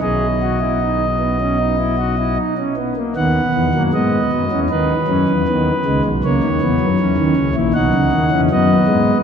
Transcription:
<<
  \new Staff \with { instrumentName = "Pipe organ" } { \time 4/4 \key b \major \tempo 4 = 78 << { dis''2.~ dis''8 r8 | fis''4 dis''4 b'2 | cis''2 fis''4 dis''4 | } \\ { gis'8 fis'16 e'16 dis'8 b16 cis'16 dis'16 e'16 fis'16 e'16 dis'16 cis'16 b16 ais16 | b8. ais16 b8. cis'16 dis'8 cis'8 b8 gis8 | ais8 b8 cis'8. e'16 dis'8. cis'16 b4 | } >> }
  \new Staff \with { instrumentName = "Pipe organ" } { \clef bass \time 4/4 \key b \major <b,, b,>2.~ <b,, b,>8 r8 | <dis, dis>8 <e, e>16 <fis, fis>16 <gis, gis>8 <fis, fis>16 <e, e>16 <dis, dis>8 <fis, fis>16 <e, e>16 <dis, dis>8 <cis, cis>16 <b,, b,>16 | <cis, cis>16 <dis, dis>16 <e, e>16 <fis, fis>16 <e, e>16 <dis, dis>16 <cis, cis>16 <ais,, ais,>16 <b,, b,>16 <cis, cis>16 <dis, dis>16 <e, e>16 <fis, fis>8 <gis, gis>8 | }
>>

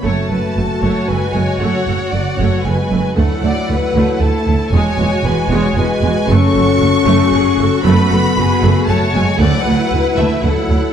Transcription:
<<
  \new Staff \with { instrumentName = "Violin section" } { \time 3/4 \key fis \minor \tempo 4 = 115 a''2 gis''4 | fis''2 gis''4 | fis''2 a''4 | gis''2 gis''4 |
cis'''2. | b''2 a''8 gis''8 | fis''4. e''8 fis''4 | }
  \new Staff \with { instrumentName = "Violin section" } { \time 3/4 \key fis \minor cis''8 b'8 a'8 cis''8 b'8 cis''8~ | cis''4 d''8 cis''8 b'4 | a'8 d''8 b'4 a'4 | cis''4 b'8 cis''8 b'4 |
a'2 gis'8 a'8 | b'8 a'8 gis'4 cis''4 | d''8 b'4. a'4 | }
  \new Staff \with { instrumentName = "Viola section" } { \time 3/4 \key fis \minor << { fis'2.~ | fis'2. | e'2. | fis'2. |
fis'2.~ | fis'2. | e'2. | } \\ { a8 a8 a8 a8 a8 a8 | a8 a8 a8 a8 a8 a8 | a8 a8 a8 a8 a8 a8 | gis8 gis8 gis8 gis8 gis8 gis8 |
a8 a8 a8 a8 a8 a8 | a8 a8 a8 a8 a8 a8 | a8 a8 a8 a8 a8 a8 | } >> }
  \new Staff \with { instrumentName = "French horn section" } { \clef bass \time 3/4 \key fis \minor a2 gis4 | fis2 gis4 | fis2 a4 | gis2 gis4 |
cis'2. | b2 a8 gis8 | fis4. e8 fis4 | }
  \new Staff \with { instrumentName = "Cello section" } { \clef bass \time 3/4 \key fis \minor fis,8 fis,8 fis,8 fis,8 fis,8 fis,8 | fis,8 fis,8 fis,8 fis,8 fis,8 fis,8 | d,8 d,8 d,8 d,8 d,8 d,8 | e,8 e,8 e,8 e,8 e,8 e,8 |
fis,8 fis,8 fis,8 fis,8 fis,8 fis,8 | fis,8 fis,8 fis,8 fis,8 fis,8 fis,8 | d,8 d,8 d,8 d,8 d,8 d,8 | }
  \new Staff \with { instrumentName = "Double bass section" } { \clef bass \time 3/4 \key fis \minor fis,,8 fis,,8 fis,,8 fis,,8 fis,,8 fis,,8 | fis,,8 fis,,8 fis,,8 fis,,8 fis,,8 fis,,8 | d,8 d,8 d,8 d,8 d,8 d,8 | e,,8 e,,8 e,,8 e,,8 e,,8 e,,8 |
fis,,8 fis,,8 fis,,8 fis,,8 fis,,8 fis,,8 | fis,,8 fis,,8 fis,,8 fis,,8 fis,,8 fis,,8 | d,8 d,8 d,8 d,8 d,8 d,8 | }
>>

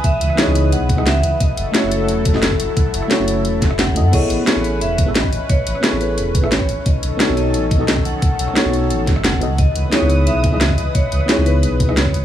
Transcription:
<<
  \new Staff \with { instrumentName = "Vibraphone" } { \time 4/4 \key a \lydian \tempo 4 = 176 e''4 dis''4 fis''4 e''4 | dis''4 cis''8 a'2~ a'8~ | a'2. fis''4 | dis''4 cis''4 e''4 dis''4 |
cis''4 r8 b'8 b'4 cis''4 | dis''4. dis''2 fis''8~ | fis''2~ fis''8 r8 fis''4 | dis''4 cis''4 e''4 dis''4 |
cis''4 r8 b'8 b'4 cis''4 | }
  \new Staff \with { instrumentName = "Analog synth pad" } { \time 4/4 \key a \lydian << { dis'''1 | e'1~ | e'1 | cis'1~ |
cis'1~ | cis'1~ | cis'1 | dis'''1~ |
dis'''1 | } \\ { <e b'>1 | <fis a'>1~ | <fis a'>1 | b'1~ |
b'1 | <dis a'>1~ | <dis a'>1 | <e b'>1~ |
<e b'>1 | } >> }
  \new Staff \with { instrumentName = "FM electric piano" } { \time 4/4 \key a \lydian r4 <b dis' e' gis' cis''>4.~ <b dis' e' gis' cis''>16 <b dis' e' gis' dis''>16 r4 | r4 <a cis' e' fis' cis''>4.~ <a cis' e' fis' cis''>16 <a cis' e' fis' dis''>16 r4 | r4 <a cis' e' fis' cis''>4.~ <a cis' e' fis' cis''>16 r8. <a cis' e' fis' dis''>16 r16 | <b e' gis' a' cis''>4 <b e' gis' a' cis''>4.~ <b e' gis' a' cis''>16 <b e' gis' a' e''>16 r4 |
r4 <b e' gis' a' cis''>4.~ <b e' gis' a' cis''>16 <b e' gis' a' e''>16 r4 | r4 <b dis' fis' a' cis''>4.~ <b dis' fis' a' cis''>16 <b dis' fis' a' dis''>16 r4 | r4 <b dis' fis' a' cis''>4.~ <b dis' fis' a' cis''>16 r8. <b dis' fis' a' dis''>16 r16 | r4 <b dis' e' gis' cis''>4.~ <b dis' e' gis' cis''>16 <b dis' e' gis' dis''>16 r4 |
r4 <b dis' e' gis' cis''>4.~ <b dis' e' gis' cis''>16 <b dis' e' gis' dis''>16 r4 | }
  \new Staff \with { instrumentName = "Sub bass" } { \clef bass \time 4/4 \key a \lydian r8 cis,16 r8 cis,8. b,,8. cis,8. cis,16 r16 | r8 fis,,16 r8 fis,,8. e,,8. fis,,8. fis,,16 r16 | r8 fis,,16 r8 fis,,8. e,,8. fis,,8. fis,8 | r8 a,,16 r8 a,,8. e,,8. a,,8. a,,16 r16 |
r8 a,,16 r8 a,,8. e,,8. a,,8. a,,16 r16 | r8 b,,16 r8 b,,8. a,,8. b,,8. b,,16 r16 | r8 b,,16 r8 b,,8. a,,8. fis,,8. cis,8~ | cis,16 r16 cis,16 r8 cis,8. b,,8. cis,8. cis,16 r16 |
r8 cis,16 r8 cis,8. b,,8. cis,8. cis,16 r16 | }
  \new DrumStaff \with { instrumentName = "Drums" } \drummode { \time 4/4 <hh bd>8 hh16 ss16 <hh sn>8 hh8 hh8 <hh bd>16 ss16 <hh sn>8 hh8 | <hh bd>8 hh8 <hh sn>8 hh8 hh8 <hh bd>16 sn16 <hh sn>16 bd16 hh8 | <hh bd>8 hh16 ss16 <hh sn>8 hh8 hh8 <hh bd sn>16 ss16 <hh sn>16 bd16 hh8 | <cymc hh bd>8 hh8 <hh sn>8 hho8 hh8 <hh bd>8 <hh sn>16 bd16 hho8 |
<hh bd>8 hh16 ss16 <hh sn>8 hho8 hh8 <hh bd>16 ss16 <hh sn>16 bd16 hho8 | <hh bd>8 hh8 <hh sn>8 hho8 hh8 <hh bd>8 <hh sn>16 bd16 hho8 | <hh bd>8 hh16 ss16 <hh sn>8 hho8 hh8 <hh bd sn>16 ss16 <hh sn>16 bd16 hho8 | <hh bd>8 hh8 <hh sn>8 hho8 hh8 <hh bd>8 <hh sn>16 bd16 hho8 |
<hh bd>8 hh16 ss16 <hh sn>8 hho8 hh8 <hh bd>16 ss16 <hh sn>16 bd16 hho8 | }
>>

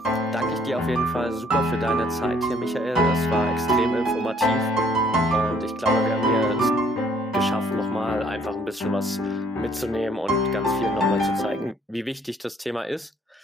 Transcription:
<<
  \new Staff \with { instrumentName = "Grand piano" } { \time 2/4 \key c \major \tempo 4 = 82 <e'' a'' c'''>8 c'''8. d'''8. | <gis'' b'' e'''>8 d'''8. c'''8. | <e'' gis'' b''>8 gis''8 <e'' gis'' b''>8 gis''8 | <c'' e'' a''>8 c'''16 b''16 <e'' a'' c'''>16 d'''8. |
<e'' a'' c'''>8 b''16 c'''16 d'''16 c'''8. | <d'' g'' b''>2~ | <d'' g'' b''>4 r4 | c'''8 a''16 g''16 a''16 g''8. | }
  \new Staff \with { instrumentName = "Grand piano" } { \time 2/4 \key c \major <a, c'>8 <a c' e'>8 e,8 <a c' e'>8 | <e, gis>8 <gis b e'>8 b,8 <gis b e'>8 | <e, gis>8 <gis b e'>8 b,8 <gis b e'>8 | <a, c'>8 <a c' e'>8 e,8 <a c' e'>8 |
<a, c'>8 <c e'>8 <b, d'>8 <a, c'>8 | <g, b>8 <d' g'>8 d,8 <d' g'>8 | <g, b>8 <d' g'>8 d,8 <d' g'>8 | <c, c>8 <c' e' g'>8 <g,, g,>8 <c' e' g'>8 | }
>>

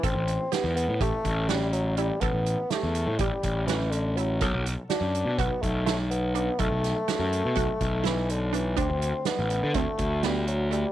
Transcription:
<<
  \new Staff \with { instrumentName = "Synth arpeggio sound" } { \time 9/8 \key a \dorian \tempo 4. = 82 a'4 g'4 g'4 fis'4 e'8 | a'4 g'4 g'4 fis'4 e'8 | a'4 fis'4 fis'4 e'4 d'8 | a'4 fis'4 fis'4 e'4 d'8 |
d'4 d'4 c'4 b4 a8 | }
  \new Staff \with { instrumentName = "Bassoon" } { \time 9/8 \key a \dorian c'4 b8 b8 a4 g8 fis8 g8 | b4 a4 g4 e8 d8 fis8~ | fis8 r8 d'4 b8 a8 a8 b8 b8 | a2. e8 d8 e8 |
c'4 b4 a4 g8 fis8 g8 | }
  \new Staff \with { instrumentName = "Picked electric bass" } { \clef bass \time 9/8 \key a \dorian a,,16 a,,8 r8 e,8 a,16 a,,16 r16 a,,2 | a,,16 a,,8 r8 e,8 a,16 a,,16 r16 a,,2 | b,,16 b,,8 r8 fis,8 b,16 b,,16 r16 b,,2 | b,,16 b,,8 r8 fis,8 b,16 b,,16 r16 b,,2 |
d,16 d,8 r8 a,,8 d16 d,16 r16 d,2 | }
  \new DrumStaff \with { instrumentName = "Drums" } \drummode { \time 9/8 <hh bd>8 hh8 <hh sn>8 hh8 <hh bd>8 <hh bd>8 <hh sn>8 hh8 hh8 | <hh bd>8 hh8 <hh sn>8 hh8 <hh bd>8 <hh bd>8 <hh sn>8 hh8 hh8 | <hh bd>8 hh8 <hh sn>8 hh8 <hh bd>8 <hh bd>8 <hh sn>8 hh8 hh8 | <hh bd>8 <hh sn>8 <hh sn>8 hh8 <hh bd>8 <hh bd>8 <hh sn>8 hh8 hh8 |
<hh bd>8 hh8 <hh sn>8 hh8 <hh bd>8 <hh bd>8 <hh sn>8 hh8 hh8 | }
>>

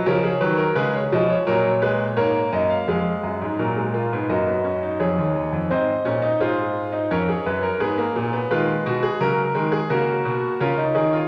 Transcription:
<<
  \new Staff \with { instrumentName = "Grand piano" } { \time 4/4 \key cis \dorian \tempo 4 = 85 << { cis''4 b'16 cis''16 dis''16 cis''16 ais'8 b'8 cis''8 dis''16 eis''16 | eis''2 dis''4 cis''4 | dis''4 bis'4 cis''2 | \key b \lydian b'2 ais'4 ais'8 gis'8 | } \\ { ais'16 gis'16 b'16 ais'16 gis'4 cis''4 ais'4 | gis'4 ais'8 eis'8 fis'4 gis'4 | bis'4 gis'4 ais'16 gis'16 b'16 ais'16 gis'4 | eis'8 fis'16 gis'16 ais'8. gis'16 fis'4 eis'16 dis'16 dis'16 eis'16 | } >> }
  \new Staff \with { instrumentName = "Grand piano" } { \clef bass \time 4/4 \key cis \dorian << { eis8 fis8 gis8 eis8 fis8 gis8 ais4 | gis4 fis16 gis16 ais16 b16 ais16 b16 cis'16 dis'4~ dis'16 | bis8 cis'16 dis'16 eis'8. dis'16 cis'4 b16 ais16 ais16 b16 | \key b \lydian gis4 fis8 gis8 ais4 cis'4 | } \\ { cis8 dis8 cis8 b,8 ais,4 gis,8 fis,8 | eis,8 fis,16 gis,16 ais,8. gis,16 fis,4 eis,16 dis,16 dis,16 eis,16 | gis,8 ais,8 gis,4 eis,8 fis,8 gis,8 ais,8 | dis8 b,8 cis8 dis8 cis8 b,8 cis8 dis8 | } >> }
>>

